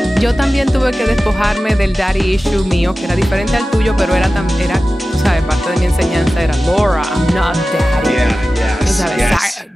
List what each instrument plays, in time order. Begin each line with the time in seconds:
Already playing: reed electric piano A3 C#4 D#4 F#4, flute D#5
0.04 analog synth bass B1, tambourine
0.17 kick, snare, closed hi-hat, tambourine
0.29 analog synth bass B1, closed hi-hat, tambourine
0.41 flute E5, open hi-hat
0.55 tambourine
0.66 analog synth bass E1, reed electric piano G#3 B3 D4 F#4, flute D5, kick, closed hi-hat, tambourine
0.80 closed hi-hat, tambourine
0.93 open hi-hat
1.06 analog synth bass E1, tambourine
1.18 kick, snare, closed hi-hat, tambourine
1.31 closed hi-hat, tambourine
1.44 analog synth bass D1, open hi-hat
1.56 closed hi-hat, tambourine, high woodblock
1.69 kick, closed hi-hat, tambourine
1.81 analog synth bass D1, closed hi-hat, tambourine
1.95 open hi-hat
2.08 analog synth bass E1, tambourine
2.20 kick, snare, closed hi-hat, tambourine
2.33 analog synth bass E1, closed hi-hat, tambourine
2.45 reed electric piano G#3 C#4 D4 G#4, open hi-hat
2.59 tambourine
2.70 analog synth bass A1, reed electric piano G#3 B3 C#4 E4, analog synth pad C#4 B4 G#5, kick, closed hi-hat, tambourine, cabasa
2.84 tambourine, cabasa
2.96 open hi-hat, cabasa
3.09 analog synth bass A1, tambourine, cabasa
3.22 kick, snare, closed hi-hat, tambourine, cabasa
3.34 tambourine, cabasa
3.47 analog synth bass E1, open hi-hat, cabasa
3.59 tambourine, cabasa, high woodblock
3.72 analog synth bass A1, kick, closed hi-hat, tambourine, cabasa
3.85 analog synth bass A1, closed hi-hat, tambourine, cabasa
3.97 reed electric piano G#3 B3 C#4 E4, open hi-hat, cabasa
4.11 analog synth bass A1, tambourine, cabasa
4.24 kick, snare, closed hi-hat, tambourine, cabasa
4.36 analog synth bass A1, closed hi-hat, tambourine, cabasa
4.49 open hi-hat, cabasa
4.62 tambourine, cabasa
4.74 analog synth bass D2, reed electric piano A3 B3 E4 F#4, analog synth pad D4 F#5, kick, closed hi-hat, tambourine, cabasa
4.87 tambourine, cabasa
5.00 open hi-hat, cabasa
5.13 analog synth bass D2, tambourine, cabasa
5.25 kick, snare, closed hi-hat, tambourine, cabasa
5.38 tambourine, cabasa
5.51 analog synth bass B1, open hi-hat, cabasa
5.63 closed hi-hat, tambourine, cabasa, high woodblock
5.76 kick, closed hi-hat, tambourine, cabasa
5.88 analog synth bass D2, closed hi-hat, tambourine, cabasa
6.01 reed electric piano A3 B3 E4 F#4, open hi-hat, cabasa
6.14 analog synth bass D2, tambourine, cabasa
6.27 kick, snare, closed hi-hat, tambourine, cabasa
6.39 analog synth bass B1, closed hi-hat, tambourine, cabasa
6.52 analog synth pad D#4 B4, open hi-hat, cabasa
6.64 tambourine, cabasa
6.76 analog synth bass B1, reed electric piano A3 C#4 D#4 F#4, kick, closed hi-hat, tambourine, cabasa
6.90 tambourine, cabasa
7.03 open hi-hat, cabasa
7.15 analog synth bass B1, tambourine, cabasa
7.29 flute B4, kick, snare, closed hi-hat, tambourine, cabasa
7.41 tambourine, cabasa
7.54 analog synth bass A1, flute C#5, open hi-hat, cabasa
7.67 closed hi-hat, tambourine, cabasa, high woodblock
7.79 analog synth bass B1, kick, closed hi-hat, tambourine, cabasa
7.92 analog synth bass B1, closed hi-hat, tambourine, cabasa
8.04 reed electric piano A3 C#4 D#4 F#4, flute B4, open hi-hat, cabasa
8.18 analog synth bass B1, tambourine, cabasa
8.30 kick, snare, closed hi-hat, tambourine, cabasa
8.43 analog synth bass B1, closed hi-hat, tambourine, cabasa
8.56 flute A4, open hi-hat, cabasa
8.68 tambourine, cabasa
8.80 analog synth bass E1, analog synth pad D3 G#4 C#5, reed electric piano G#3 C#4 D4 F#4, flute G#4, kick, closed hi-hat, tambourine, cabasa
8.94 closed hi-hat, tambourine, cabasa
9.06 open hi-hat, cabasa
9.19 analog synth bass E1, tambourine, cabasa
9.32 kick, snare, closed hi-hat, tambourine, cabasa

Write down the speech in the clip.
Yo también tuve que despojarme del daddy issue mío, que era diferente al tuyo, pero era, tan, era pues, ¿sabes? Parte de mi enseñanza era, Laura, I'm not daddy. Yeah, yes, Tú sabes, yes.